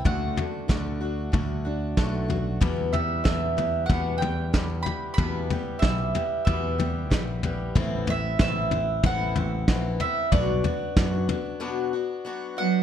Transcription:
<<
  \new Staff \with { instrumentName = "Mandolin" } { \time 4/4 \key e \minor \tempo 4 = 93 fis''2. r4 | r8 e''8 e''4 fis''8 g''4 b''8 | b''4 e''4 e''4. r8 | r8 e''8 e''4 fis''4. e''8 |
d''2. r8 fis''8 | }
  \new Staff \with { instrumentName = "Steel-string acoustic guitar" } { \time 4/4 \key e \minor <d a d' fis'>8 <a d' fis'>8 <d a d' fis'>8 <a d' fis'>8 <d a d' fis'>8 <a d' fis'>8 <d a d' fis'>8 <a d' fis'>8 | <e, b, e g b g'>8 <e g b g'>8 <e g b g'>8 <e g b g'>8 <e, b, e g b g'>8 <e g b g'>8 <e g b g'>8 <e g b g'>8 | <e, b, e g b g'>8 <e g b g'>8 <e g b g'>8 <e g b g'>8 <e, b, e g b g'>8 <e g b g'>8 <e g b g'>8 <e g b g'>8 | <a, e b c' e'>8 <b c' e'>8 <e b c' e'>8 <b c' e'>8 <a, e b c' e'>8 <b c' e'>8 <e b c' e'>8 <b c' e'>8 |
<b, fis b d' fis'>8 <b d' fis'>8 <fis b d' fis'>8 <b d' fis'>8 <b, fis b d' fis'>8 <b d' fis'>8 <fis b d' fis'>8 <b d' fis'>8 | }
  \new Staff \with { instrumentName = "Steel-string acoustic guitar" } { \time 4/4 \key e \minor << { <d a d' fis'>4. fis'4 d'8 a8 fis'8 | r1 | r1 | r1 |
r1 | } \\ { d,4 d4 a,4 d4 | r1 | r1 | r1 |
r1 | } >> }
  \new Staff \with { instrumentName = "Cello" } { \clef bass \time 4/4 \key e \minor r1 | r1 | r1 | r1 |
r2. r8 fis8 | }
  \new Staff \with { instrumentName = "Picked electric bass" } { \clef bass \time 4/4 \key e \minor d,8 r8 d,4 d,4 b,,4 | e,4 e,4 e,8 e,8 e,8 r8 | e,8 r8 b,,8 r8 e,4 ais,,4 | a,,4 a,,4 a,,8 a,,8 ais,,8 r8 |
b,,8 r8 fis,8 r2 r8 | }
  \new DrumStaff \with { instrumentName = "Drums" } \drummode { \time 4/4 <bd tomfh>8 tomfh8 <bd sn>4 <bd tomfh>4 <bd sn>8 tomfh8 | <bd tomfh>8 tomfh8 <bd sn>8 tomfh8 <bd tomfh>8 tomfh8 <bd sn>8 tomfh8 | <bd tomfh>8 tomfh8 <bd sn>8 tomfh8 <bd tomfh>8 tomfh8 <bd sn>8 tomfh8 | <bd tomfh>8 tomfh8 <bd sn>8 tomfh8 <bd tomfh>8 tomfh8 <bd sn>8 tomfh8 |
<bd tomfh>8 tomfh8 <bd sn>8 tomfh8 r4 r4 | }
>>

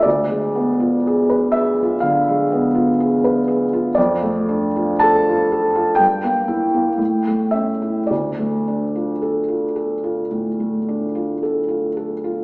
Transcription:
\new Staff \with { instrumentName = "Felt piano" } { \time 4/4 \key a \phrygian \tempo 4 = 59 << { d''4. e''8 f''4. r8 | d''4 a''4 g''4. e''8 | d''2. r4 | } \\ { d,16 aes16 b16 f'16 aes'16 b'16 aes'16 f'16 d16 aes16 b16 f'16 aes'16 b'16 aes'16 f'16 | f,16 a16 d'16 f'16 a'16 f'16 a'16 f'16 g,16 bes16 e'16 bes16 a,16 a16 cis'16 e'16 | d,16 a16 d'16 f'16 a'16 f'16 a'16 f'16 a,16 a16 d'16 f'16 a'16 f'16 a'16 f'16 | } >> }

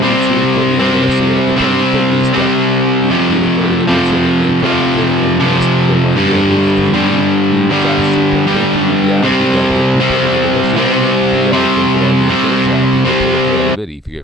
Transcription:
\new Staff \with { instrumentName = "Overdriven electric guitar" } { \clef bass \time 3/4 \key c \phrygian \tempo 4 = 117 <c g c'>4. <c g c'>4. | <c g c'>4. <c g c'>4. | <f, c f>4. <f, c f>4. | <f, c f>4. <f, c f>4. |
<g, d g>4. <g, d g>4. | <g, d g>4. <g, d g>4. | <c g c'>4. <c g c'>4. | <c g c'>4. <c g c'>4. |
<c g c'>4. <c g c'>4. | }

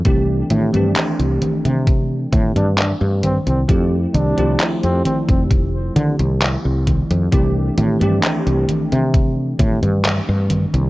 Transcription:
<<
  \new Staff \with { instrumentName = "Flugelhorn" } { \time 4/4 \key c \major \tempo 4 = 66 r2 r8. d'16 d'16 r16 c'16 c'16 | r8 d'8 r16 c'16 c'16 c'16 r2 | r1 | }
  \new Staff \with { instrumentName = "Tine electric piano" } { \time 4/4 \key c \major <e a c' d' g'>8. <e a c' d' g'>2.~ <e a c' d' g'>16 | <f a c' e' g'>8. <f a c' e' g'>2.~ <f a c' e' g'>16 | <e a c' d' g'>8. <e a c' d' g'>2.~ <e a c' d' g'>16 | }
  \new Staff \with { instrumentName = "Fretless electric bass" } { \clef bass \time 4/4 \key c \major c,8 a,16 g,16 r16 c,16 r16 c8. a,16 g,8 g,8 c,16 | f,8 c,16 c,16 r16 f,16 r16 f,,8. d16 c,8 c,8 f,16 | c,8 a,16 g,16 r16 c,16 r16 c8. a,16 g,8 g,8 c,16 | }
  \new DrumStaff \with { instrumentName = "Drums" } \drummode { \time 4/4 <cgho hh bd>8 <cgho hh>16 <cgho hh>16 <hc cgho hh>16 hh16 <cgho hh>16 <cgho hh>16 <cgho hh bd>8 <cgho hh bd>16 <cgho hh>16 <hc cgho hh>8 <cgho hh>16 <cgho hh>16 | <cgho hh bd>8 <cgho hh>16 <cgho hh>16 <hc cgho hh>16 hh16 <cgho hh>16 <cgho hh bd>16 <cgho hh bd>8 <cgho hh>16 <cgho hh>16 <hc cgho hh>8 <cgho hh bd>16 <cgho hh>16 | <cgho hh bd>8 <cgho hh>16 <cgho hh>16 <hc cgho hh>16 hh16 <cgho hh>16 <cgho hh>16 <cgho hh bd>8 <cgho hh bd>16 <cgho hh>16 <hc cgho hh>8 <cgho hh>16 <cgho hh>16 | }
>>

